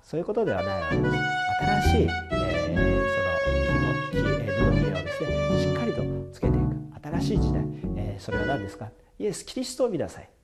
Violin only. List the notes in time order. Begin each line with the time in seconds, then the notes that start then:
0.92 D5
1.04 B4
1.16 F#5
1.62 F#5
1.86 G5
2.08 F#5
2.31 E5
2.49 E5
2.55 D5
2.77 C#5
4.13 B4
4.26 D5
4.48 C#5
4.73 D5
4.83 B4
4.95 E5
5.07 D5
5.14 C#5
5.24 D5
8.32 B4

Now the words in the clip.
そういうことではないわけです。新しい、えー、その布切れをですねしっかりとつけていく。新しい時代、えー、それは何ですか？イエス・キリストを見なさい。